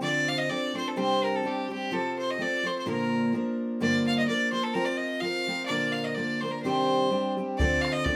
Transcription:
0.00 steel-string acoustic guitar D3 F3 C4 D4 A4, fiddle D5
0.28 fiddle F5
0.38 fiddle D#5
0.49 steel-string acoustic guitar F3 C4 D4 A4, fiddle D5
0.74 steel-string acoustic guitar F3 C4 D4 A4, fiddle C5
0.88 fiddle A4
0.96 steel-string acoustic guitar C3 G3 C4 D4 G4, fiddle C5
1.24 fiddle A#4
1.36 fiddle A4
1.43 steel-string acoustic guitar G3 C4 D4 G4
1.47 fiddle G4
1.69 steel-string acoustic guitar G3 C4 D4 G4, fiddle G4
1.91 steel-string acoustic guitar C3 F3 C4 F4 A4, fiddle A4
2.18 fiddle C5
2.30 fiddle D#5
2.38 steel-string acoustic guitar F3 C4 F4 A4, fiddle D5
2.63 steel-string acoustic guitar F3 C4 F4 A4, fiddle C5
2.78 fiddle C5
2.86 steel-string acoustic guitar A#2 D3 F3 A#3 D4 A#4, fiddle A#4
3.33 steel-string acoustic guitar F3 A#3 D4 A#4
3.80 steel-string acoustic guitar G2 D3 F3 A#3 D4 A#4, fiddle D5
4.07 fiddle F5
4.18 fiddle D#5
4.27 steel-string acoustic guitar F3 A#3 D4 A#4, fiddle D5
4.52 steel-string acoustic guitar F3 A#3 D4 A#4, fiddle C5
4.63 fiddle A4
4.74 steel-string acoustic guitar F3 C4 F4 A#4, fiddle A#4
4.85 fiddle D5
4.97 fiddle D#5
5.21 steel-string acoustic guitar F3 C4 F4 A#4, fiddle F5
5.47 steel-string acoustic guitar F3 C4 F4 A#4
5.66 steel-string acoustic guitar A#2 D3, fiddle D5
5.70 steel-string acoustic guitar F3 A#3 D4 A#4
5.92 fiddle F5
6.04 fiddle D#5
6.15 steel-string acoustic guitar F3 A#3 D4, fiddle D5
6.19 steel-string acoustic guitar A#4
6.41 steel-string acoustic guitar F3 A#3 D4 A#4, fiddle C5
6.51 fiddle A#4
6.62 steel-string acoustic guitar C3 D#3 G3 C4 D4 G4, fiddle C5
7.10 steel-string acoustic guitar G3 C4 D4 G4
7.37 steel-string acoustic guitar G3 C4 D4 G4
7.58 steel-string acoustic guitar D3 F3 C4 D4 A4, fiddle D5, bodhran
7.81 fiddle F5, bodhran
7.92 fiddle D#5
8.04 steel-string acoustic guitar F3 C4 D4 A4, fiddle D5, bodhran

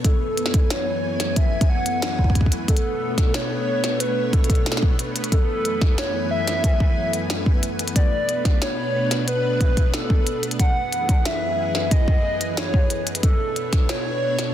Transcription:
Already playing: synth texture B3 B4
0.05 string machine F#2 E3 A3 G#5, soft synth lead A4, kick, closed hi-hat
0.37 closed hi-hat
0.46 snare
0.54 kick, closed hi-hat
0.70 soft synth lead C#5, snare, closed hi-hat
1.20 snare, closed hi-hat
1.36 soft synth lead E5, kick, closed hi-hat
1.61 kick, closed hi-hat
1.69 soft synth lead F#5
1.86 closed hi-hat
2.02 snare, closed hi-hat
2.19 kick
2.24 kick
2.30 kick
2.35 kick, closed hi-hat
2.41 kick
2.46 kick
2.52 closed hi-hat
2.68 string machine B2 D4 C#5, soft synth lead A4, kick, closed hi-hat
2.77 closed hi-hat
3.18 kick, snare, closed hi-hat
3.34 soft synth lead C#5, snare, closed hi-hat
3.84 snare, closed hi-hat
4.00 soft synth lead B4, closed hi-hat
4.33 soft synth lead A4, kick, closed hi-hat
4.44 closed hi-hat
4.50 kick, closed hi-hat
4.55 closed hi-hat
4.66 snare, closed hi-hat
4.72 snare
4.77 snare
4.83 kick
4.99 closed hi-hat
5.16 closed hi-hat
5.24 closed hi-hat
5.32 string machine F#2 E3 G#5, soft synth lead A4, kick, closed hi-hat
5.65 closed hi-hat
5.81 kick, snare
5.98 soft synth lead C#5, snare, closed hi-hat
6.31 soft synth lead E5
6.47 snare, closed hi-hat
6.64 kick, closed hi-hat
6.80 kick
7.13 closed hi-hat
7.30 snare, closed hi-hat
7.46 kick
7.63 closed hi-hat
7.79 closed hi-hat
7.88 closed hi-hat
7.96 string machine B2 D4 B4, soft synth lead D5, kick, closed hi-hat
8.29 closed hi-hat
8.45 kick, snare, closed hi-hat
8.62 soft synth lead C#5, snare, closed hi-hat
9.11 snare, closed hi-hat
9.28 soft synth lead B4, closed hi-hat
9.61 kick, closed hi-hat
9.77 kick, closed hi-hat
9.94 soft synth lead A4, snare, closed hi-hat
10.10 kick
10.27 closed hi-hat
10.43 closed hi-hat
10.51 closed hi-hat
10.59 string machine F#2 E3 G#4, soft synth lead F#5, kick, closed hi-hat
10.93 closed hi-hat
11.09 kick, closed hi-hat
11.25 soft synth lead E5, snare, closed hi-hat
11.75 snare
11.91 soft synth lead D#5, kick, closed hi-hat
12.08 kick
12.41 closed hi-hat
12.57 soft synth lead C#5, snare, closed hi-hat
12.74 kick
12.90 closed hi-hat
13.07 closed hi-hat
13.15 closed hi-hat
13.23 string machine B2 D4 C#5, soft synth lead A4, kick, closed hi-hat
13.56 closed hi-hat
13.73 kick, snare, closed hi-hat
13.89 soft synth lead C#5, snare, closed hi-hat
14.39 snare, closed hi-hat

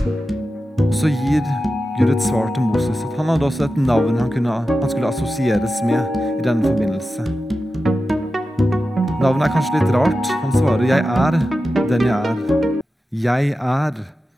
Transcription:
Already playing: ambient pad D#4 C#5
0.04 synth stab G#2 B3 D#4 F#4 A#4, ambient pad B3
0.18 ambient pad A#5
0.29 high conga, cabasa
0.43 cabasa
0.49 ambient pad F#5
0.54 cabasa
0.68 ambient pad G#5, cabasa
0.77 synth stab G#2 B3 D#4 F#4 B4, low conga
0.92 high conga
1.03 cabasa
1.17 cabasa
1.27 low conga, cabasa
1.52 cabasa
1.64 high conga
1.76 cabasa
1.90 cabasa
1.99 synth stab G#2 B3 D#4 F#4 A#4
2.25 high conga
2.49 cabasa
2.63 cabasa
2.72 synth stab G#2 B3 D#4 F#4 B4, low conga
2.87 high conga
2.98 cabasa
3.12 cabasa
3.22 cabasa
3.35 low conga
3.47 cabasa
3.60 high conga
3.71 cabasa
3.85 low conga, cabasa
3.94 synth stab C#4 D#4 G4 A#4, ambient pad D#4
4.09 ambient pad C#5
4.20 high conga, cabasa
4.34 cabasa
4.43 ambient pad G5, cabasa
4.58 cabasa
4.67 synth stab C#4 D#4 G4 C#5, low conga
4.82 high conga
4.93 cabasa
5.07 cabasa
5.17 low conga, cabasa
5.31 cabasa
5.42 cabasa
5.54 high conga
5.66 cabasa
5.80 cabasa
5.89 synth stab C#4 D#4 G4 A#4, cabasa
6.04 cabasa
6.14 high conga, cabasa
6.29 cabasa
6.40 cabasa
6.53 cabasa
6.63 synth stab C#4 D#4 G4 C#5, low conga, cabasa
6.77 high conga, cabasa
6.88 cabasa
7.02 cabasa
7.13 cabasa
7.26 low conga, cabasa
7.37 cabasa
7.50 high conga
7.62 cabasa
7.74 low conga, cabasa
7.85 synth stab G#2 B3 D#4 F#4 A#4, synth arpeggio sound F#3, ambient pad B3
8.02 ambient pad A#5
8.10 synth arpeggio sound D#4, high conga
8.24 cabasa
8.32 synth arpeggio sound F#4, ambient pad F#5
8.45 ambient pad G#5, cabasa
8.58 synth stab G#2 B3 D#4 F#4 B4, low conga, cabasa
8.72 synth arpeggio sound F#4, high conga
8.83 cabasa
8.97 synth arpeggio sound F#3, cabasa
9.08 low conga, cabasa
9.21 synth arpeggio sound F#3, cabasa
9.32 cabasa
9.45 high conga
9.56 synth arpeggio sound D#4, cabasa
9.70 cabasa
9.80 synth stab G#2 B3 D#4 F#4 A#4, synth arpeggio sound F#3
10.05 synth arpeggio sound D#4, high conga
10.19 cabasa
10.29 synth arpeggio sound F#4
10.53 synth stab G#2 B3 D#4 F#4 B4, low conga, cabasa
10.67 synth arpeggio sound F#4, high conga
10.79 cabasa
10.92 synth arpeggio sound F#3, cabasa
11.03 cabasa
11.16 synth arpeggio sound F#3, low conga
11.27 cabasa
11.41 high conga
11.51 synth arpeggio sound D#4, cabasa
11.65 low conga, cabasa
11.75 synth arpeggio sound G3, synth stab C#4 D#4 G4 A#4, ambient pad D#4
11.97 synth arpeggio sound G4, ambient pad C#5, high conga, cabasa
12.14 cabasa
12.24 synth arpeggio sound A#4
12.39 ambient pad G5, cabasa
12.48 synth stab C#4 D#4 G4 C#5, low conga, cabasa
12.63 synth arpeggio sound A#4, high conga, cabasa
12.74 cabasa

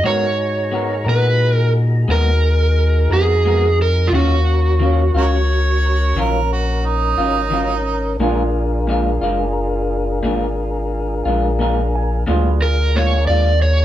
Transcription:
0.03 sub bass G#2, grand piano G#3 F#4 C#5, clean electric guitar G#3 B3 F#4 A#4, tonewheel organ D#4 F#4 G#4 A#5, electric slide guitar C#5
0.72 clean electric guitar G#3 B3 F#4 A#4
1.05 sub bass A#2, clean electric guitar B3 F#4 A#4
1.09 electric slide guitar B4
1.53 electric slide guitar A#4
2.08 sub bass D#2, clean electric guitar G#3 B3 F#4 A#4, electric slide guitar A#4
3.09 sub bass F2, clean electric guitar F#4 A#4, electric slide guitar G#4
3.13 clean electric guitar B3
3.45 clean electric guitar G#3 B3 F#4 A#4
3.82 electric slide guitar A#4
4.07 sub bass D#2, electric slide guitar F4
4.12 clean electric guitar D#3 F#3 C#4 F4, grand piano C#4 F#4 F5, tonewheel organ C#4 A#4, electric slide guitar F#4
4.80 clean electric guitar D#3 F#3 C#4 F4
5.14 sub bass C#2, clean electric guitar F#3 C#4 F4, harmonica F#4 A#4 C#5
6.15 sub bass A#1, clean electric guitar D#3 F#3 C#4 F4
6.21 harmonica A#4
6.53 harmonica F#4
6.86 harmonica D#4
7.17 sub bass G#1, clean electric guitar C#4 F4
7.21 clean electric guitar F#3
7.50 clean electric guitar D#3 F#3 C#4 F4
8.19 sub bass A#1, clean electric guitar A#2 G#3 D4 F4, tonewheel organ D4 F4 G#4 A#4, grand piano D4 F4 G#4
8.87 clean electric guitar A#2 G#3 D4 F4
9.22 sub bass F#1, clean electric guitar G#3 D4 F4
10.23 sub bass G#1, clean electric guitar A#2 G#3 D4 F4
11.25 sub bass A#1, clean electric guitar G#3 D4 F4
11.59 clean electric guitar A#2 G#3 D4 F4, grand piano A#5
11.95 grand piano G#5
12.27 sub bass D2, clean electric guitar A#2 G#3 D4 F4, tonewheel organ F#3 A3 D4 B4, grand piano D4 F4 G#4
12.62 tonewheel organ D4 F4 G#4 A#4, electric slide guitar A#4
12.96 clean electric guitar A#2 G#3 D4 F4, electric slide guitar C#5
13.27 sub bass D#2, clean electric guitar F4, electric slide guitar D5
13.32 clean electric guitar G#3 D4
13.62 electric slide guitar C#5

